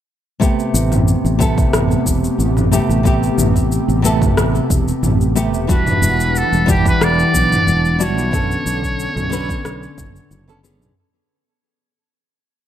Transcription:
0.40 C3 A3 B3 G4, kick, shaker
0.59 shaker
0.74 A1, shaker
0.92 mid tom, shaker
1.08 shaker
1.25 A1, shaker
1.39 C3 A3 B3 A4, kick, shaker
1.58 kick, shaker
1.73 A1, cross-stick, mid tom, shaker
1.91 shaker
2.06 E1, kick, shaker
2.24 shaker
2.39 A1, shaker
2.57 mid tom, shaker
2.72 C3 A3 B3 G4, shaker
2.89 A1, shaker
3.03 C3 A3 B3 G4, kick, shaker
3.23 shaker
3.38 A1, mid tom, shaker
3.56 kick, shaker
3.72 shaker
3.88 A1, shaker
4.02 C3 A3 B3 A4, shaker
4.22 kick, mid tom, shaker
4.37 A1, cross-stick, shaker
4.55 shaker
4.70 E1, kick, shaker
4.88 shaker
5.03 A1, mid tom, shaker
5.21 shaker
5.35 C3 A3 B3 G4, shaker
5.53 E1, shaker
5.67 E3 G3 D4 F#4 B4 F#5, kick, shaker
5.87 mid tom, shaker
6.02 E1, shaker
6.20 shaker
6.36 A4, shaker
6.53 E1, shaker
6.66 E3 G3 D4 G4, kick, mid tom, shaker
6.70 G4
6.86 B4, kick, shaker
7.01 E1 D5, cross-stick, shaker
7.19 shaker
7.34 B1, kick, shaker
7.52 mid tom, shaker
7.67 E1, shaker
7.85 shaker
7.99 E3 G3 D4 F#4 C#5, shaker
8.17 B1, shaker
8.31 D3 B3 C#4 A4, kick, mid tom, shaker
8.51 shaker
8.66 B1, shaker
8.83 kick, shaker
9.00 shaker
9.16 B1, mid tom, shaker
9.30 D3 B3 C#4 B4, shaker
9.49 kick, shaker
9.65 B1, cross-stick, shaker
9.83 shaker
9.98 F#1, kick, mid tom, shaker
10.16 shaker
10.31 F#1, shaker
10.48 D3 B3 C#4 A4, shaker
10.63 D3 B3 C#4 G#4, shaker
10.81 B1, mid tom, shaker

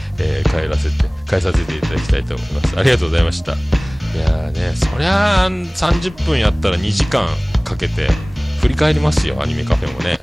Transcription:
Already playing: G1
0.18 G1, open hi-hat
0.45 A#1, kick, snare, closed hi-hat
0.73 D2, open hi-hat
0.99 kick, closed hi-hat
1.27 open hi-hat
1.54 kick, snare
1.68 snare
1.83 A1, snare
1.96 snare
2.09 A#1, kick, closed hi-hat
2.37 open hi-hat
2.51 D2
2.64 F2, kick, snare, closed hi-hat
2.91 D2, open hi-hat
3.18 F2, kick, closed hi-hat
3.45 D2, open hi-hat
3.72 C2, kick, snare, closed hi-hat
4.00 A1, open hi-hat
4.27 A#1, kick, closed hi-hat
4.55 A#1, open hi-hat
4.82 D2, kick, snare, closed hi-hat
5.10 F2, open hi-hat
5.37 kick, closed hi-hat
5.64 open hi-hat
5.91 kick, snare, closed hi-hat
6.18 D2, open hi-hat
6.45 D#2, kick, closed hi-hat
6.72 open hi-hat
6.86 G2
7.00 A#1, kick, snare, closed hi-hat
7.27 G1, open hi-hat
7.54 A#1, kick, closed hi-hat
7.81 A1, open hi-hat
8.09 kick, snare, closed hi-hat
8.36 D2, open hi-hat
8.63 D#2, kick, closed hi-hat
8.90 D#2, open hi-hat
9.17 G2, kick, snare, closed hi-hat
9.44 A#2, open hi-hat
9.72 kick, snare
9.86 snare
9.99 snare
10.13 snare

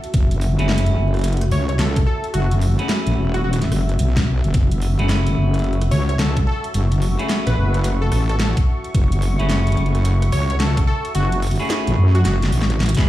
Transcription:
Already playing: A3 C#4 E4 F#4 G#4 E5
0.04 closed hi-hat
0.14 F#1, kick, closed hi-hat
0.31 closed hi-hat
0.41 open hi-hat
0.59 F#1 A3 C#4 E4 G#4, closed hi-hat
0.69 snare
0.78 closed hi-hat
0.86 closed hi-hat
0.97 F#1
1.14 cross-stick, closed hi-hat
1.16 closed hi-hat
1.19 closed hi-hat
1.21 closed hi-hat
1.24 closed hi-hat
1.28 closed hi-hat
1.33 closed hi-hat
1.37 closed hi-hat
1.41 cross-stick, closed hi-hat
1.43 cross-stick
1.46 cross-stick
1.48 cross-stick
1.50 C#2 C#5, cross-stick, open hi-hat
1.69 C#5, closed hi-hat
1.79 A4, snare, closed hi-hat
1.96 kick, closed hi-hat
2.07 A4
2.24 closed hi-hat
2.34 F#1 F#4, closed hi-hat
2.51 closed hi-hat
2.61 open hi-hat
2.79 A3 C#4 E4 G#4, closed hi-hat
2.89 snare, closed hi-hat
3.06 A1, closed hi-hat
3.17 E1
3.34 F#4, cross-stick, closed hi-hat
3.44 F#4
3.53 closed hi-hat
3.62 snare, closed hi-hat
3.71 F#1, cross-stick, open hi-hat
3.89 closed hi-hat
3.99 B1, closed hi-hat
4.17 kick, snare, closed hi-hat
4.44 F#1, closed hi-hat
4.54 F#1 C#6, kick, closed hi-hat
4.71 closed hi-hat
4.82 open hi-hat
4.99 F#1 A3 C#4 E4 G#4, closed hi-hat
5.09 snare, closed hi-hat
5.27 closed hi-hat
5.37 F#1
5.54 cross-stick, closed hi-hat
5.59 closed hi-hat
5.64 closed hi-hat
5.73 closed hi-hat
5.82 cross-stick, closed hi-hat
5.91 C#2 C#5, open hi-hat
6.09 C#5, closed hi-hat
6.19 A4, snare, closed hi-hat
6.37 kick, closed hi-hat
6.47 A4
6.64 closed hi-hat
6.74 F#1, closed hi-hat
6.92 closed hi-hat
7.02 open hi-hat
7.19 A3 C#4 E4 G#4, closed hi-hat
7.29 snare, closed hi-hat
7.47 A1 B4, closed hi-hat
7.57 F#1
7.74 cross-stick, closed hi-hat
7.84 closed hi-hat
8.02 A4
8.12 A1 A4, cross-stick, open hi-hat
8.29 A4, closed hi-hat
8.39 A4, snare, closed hi-hat
8.57 kick, closed hi-hat
8.84 closed hi-hat
8.95 F#1, kick, closed hi-hat
9.12 closed hi-hat
9.22 open hi-hat
9.39 F#1 A3 C#4 E4 G#4, closed hi-hat
9.50 snare, closed hi-hat
9.67 closed hi-hat
9.72 closed hi-hat
9.77 F#1, closed hi-hat
9.86 closed hi-hat
9.95 cross-stick, closed hi-hat
10.05 closed hi-hat
10.22 cross-stick, closed hi-hat
10.32 C#2 C#5, open hi-hat
10.50 C#5, closed hi-hat
10.60 A4, snare, closed hi-hat
10.77 kick, closed hi-hat
10.87 A4
11.05 closed hi-hat
11.15 F#1 F#4, closed hi-hat
11.32 closed hi-hat
11.42 open hi-hat
11.47 open hi-hat
11.51 closed hi-hat, open hi-hat
11.56 E4, open hi-hat
11.60 A3 C#4 G#4, open hi-hat
11.62 open hi-hat
11.65 open hi-hat
11.67 snare, closed hi-hat, open hi-hat
11.87 A1, closed hi-hat
11.98 F#2
12.15 F#4, cross-stick, closed hi-hat
12.25 F#1 F#4, snare, closed hi-hat
12.42 snare, closed hi-hat
12.52 A1, open hi-hat
12.62 snare
12.70 closed hi-hat
12.80 snare, closed hi-hat
12.83 closed hi-hat
12.86 closed hi-hat
12.89 closed hi-hat
12.95 F#1 A3 C#4 E4 G#4, kick, snare, closed hi-hat

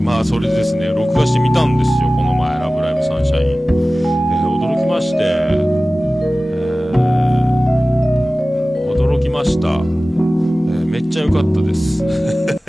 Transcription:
Already playing: F#2 E3 G#3 A#3 D#4 F#4
0.27 B1
0.43 C#5
1.13 B1 D#3 A3 B3 C#4 F#4 A5
1.49 D#3 A3 B3 C#4 F#4
1.88 G#5
2.24 F#5
2.60 D#5
2.91 D#5
2.97 C#5
3.17 C#2
3.33 B4
3.68 E2 E3 G#3 B3 D#4 F#4
4.04 G#5
4.40 E3 G#3 B3 D#4 F#4
4.61 E5
4.77 C#5
5.13 D#5
5.48 F#2 E3 G#3 A#3 D#4 F#4
6.06 B1
6.21 A#4
6.90 B1 D#3 A3 B3 C#4 F#4 F#5
7.28 D#3 A3 B3 C#4 F#4
7.66 E5
8.02 D#5
8.39 C#5
8.75 B4
8.95 C#2
9.44 E2 E3 G#3 B3 D#4 F#4
10.16 E3 G#3 B3 D#4 F#4
11.25 F#2 E3 G#3 A#3 D#4 E4
11.35 F#4
11.84 B1
12.00 C#5

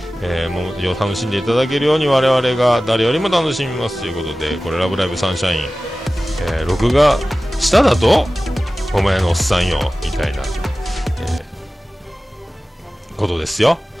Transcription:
Already playing: E4 B4 B5, sub drop
0.02 A4
0.13 E4
0.23 G4
1.06 A4
1.17 B3
1.27 B3
1.38 A4
1.48 B3
1.59 B3
1.69 G4
1.79 B3
1.90 F#4
2.73 B4, riser
2.84 E4
2.94 E4
3.04 B4
3.15 E4
3.25 E4
3.36 A4
3.46 E4
3.56 G4
4.40 A4
4.50 B3
4.61 B3
4.71 A4
4.81 B3
4.92 B3
5.02 B4
5.13 B3
5.23 B4
6.06 E4 B4 F#5, kick, closed hi-hat, crash, impact
6.17 E1 E4 B4, closed hi-hat
6.27 E1 E4, open hi-hat
6.38 E1 F#4 B4, closed hi-hat
6.48 E4, kick, clap, closed hi-hat
6.59 D1 E4, closed hi-hat
6.69 E1 G4 A4, open hi-hat
6.79 E1 E4, closed hi-hat
6.90 D4 G4, kick, closed hi-hat
7.00 E1 F#4, closed hi-hat
7.11 E1 E4, open hi-hat
7.21 E1 F#4, closed hi-hat
7.31 E4, kick, clap, closed hi-hat
7.42 E1, closed hi-hat
7.52 E1 E4, open hi-hat
7.63 E1 E4, closed hi-hat
7.73 E4 A4, kick, closed hi-hat
7.84 E2 B3 B4, closed hi-hat
7.94 E2 B3, open hi-hat
8.04 E2 F#4 A4, closed hi-hat
8.15 B3 E4, kick, clap, closed hi-hat
8.25 F#1 B3, closed hi-hat
8.36 F#1 G4, open hi-hat
8.46 F#1 B3 E4, closed hi-hat
8.56 D4 F#4, kick, closed hi-hat
8.67 E1 F#4, clap, closed hi-hat
8.77 E1 E4, open hi-hat
8.88 E1 F#4, closed hi-hat
8.98 E4, kick, clap, closed hi-hat
9.09 E2, closed hi-hat
9.19 E2 E4, open hi-hat, zap
9.29 E2 E4, closed hi-hat
9.40 E4 B4, kick, closed hi-hat
9.50 E1 E4 B4, closed hi-hat
9.61 E1 E4, open hi-hat
9.71 E1 F#4 B4, closed hi-hat
9.81 E4, kick, clap, closed hi-hat
9.92 D1 E4, closed hi-hat
10.02 E1 G4 A4, open hi-hat
10.13 E1 E4, closed hi-hat
10.23 D4 G4, kick, closed hi-hat
10.34 E1 F#4, closed hi-hat
10.44 E1 E4, open hi-hat
10.54 E1 F#4, closed hi-hat
10.65 E4, kick, clap, closed hi-hat
10.75 E1, closed hi-hat
10.86 E1 E4, open hi-hat
10.96 E1 E4, closed hi-hat
11.06 E4 A4, kick, closed hi-hat
11.17 E2 B3 B4, closed hi-hat
11.27 E2 B3, open hi-hat

